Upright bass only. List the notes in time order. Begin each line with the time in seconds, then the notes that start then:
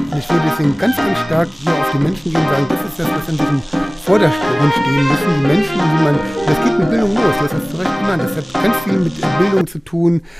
0.64 G2
0.98 A#1
1.32 C2
2.01 D#2
2.35 G2
2.70 C2
3.05 C2
3.39 C2
3.73 C2
4.07 G#2
4.76 C3
5.10 F2
5.45 D#2
6.13 G2
6.48 D#2
6.82 C2
7.51 D#2
7.85 C2
8.20 C2
8.89 D#2
9.23 C2
9.58 G#1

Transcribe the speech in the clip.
Und ich würde deswegen ganz, ganz stark hier auf die Menschen gehen und sagen, das ist das, was an sich im Vordergrund stehen müssen. Die Menschen, wie man, und das geht mit Bildung los, du hast das zu Recht genannt, das hat ganz viel mit äh, Bildung zu tun,